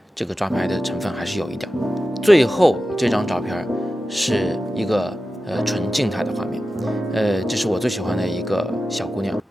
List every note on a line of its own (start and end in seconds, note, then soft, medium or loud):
0.50 1.72 C3 soft
0.50 1.74 G3 soft
0.50 1.76 A#3 soft
0.50 1.79 D4 soft
0.54 1.79 D#4 soft
0.54 1.80 F4 medium
1.73 3.02 C3 soft
1.73 2.26 G3 soft
1.78 3.04 A#3 soft
1.78 2.29 D4 soft
1.82 3.05 D#4 soft
1.82 3.05 F4 soft
2.28 3.03 G3 soft
2.28 3.04 C4 soft
2.28 3.04 D4 soft
2.57 2.79 C5 soft
2.74 2.97 A#4 soft
2.90 3.11 G4 soft
3.05 4.26 C3 soft
3.05 4.27 G3 soft
3.05 3.66 A#3 soft
3.05 4.29 D4 soft
3.05 3.67 D#4 soft
3.05 3.68 F4 soft
3.67 4.28 A#3 soft
3.67 4.30 C4 soft
3.67 4.30 D#4 soft
3.67 4.31 F4 soft
3.67 4.31 G4 soft
4.28 5.54 C3 soft
4.28 5.55 G3 soft
4.28 5.55 A#3 soft
4.28 5.56 D4 soft
4.28 5.56 D#4 soft
4.33 5.57 F4 medium
5.53 6.74 A#2 medium
5.53 6.16 G#3 soft
5.53 6.19 C4 soft
5.53 6.82 C#4 soft
5.58 6.82 D#4 medium
6.17 6.77 G#3 soft
6.17 6.81 A#3 soft
6.17 6.80 C4 soft
6.75 8.03 A#2 soft
6.75 8.04 G#3 soft
6.82 8.06 C4 soft
6.82 7.42 C#4 soft
6.87 7.42 D#4 medium
7.42 8.06 A#3 soft
7.42 8.07 C#4 soft
7.42 8.07 D#4 soft
7.42 8.07 F4 soft
8.05 9.30 A#2 soft
8.05 9.31 G#3 soft
8.05 9.32 C4 soft
8.05 8.69 C#4 soft
8.10 8.70 D#4 medium
8.69 9.32 A#3 soft
8.69 9.32 C#4 soft
8.69 9.32 D#4 soft
8.69 9.34 F4 soft
9.32 9.40 A#2 soft
9.32 9.40 G#3 soft
9.32 9.40 C4 soft
9.32 9.40 C#4 soft
9.32 9.40 D#4 medium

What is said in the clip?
这个抓拍的成分还是有一点。最后这张照片是一个呃纯静态的画面，呃，这是我最喜欢的一个小姑娘。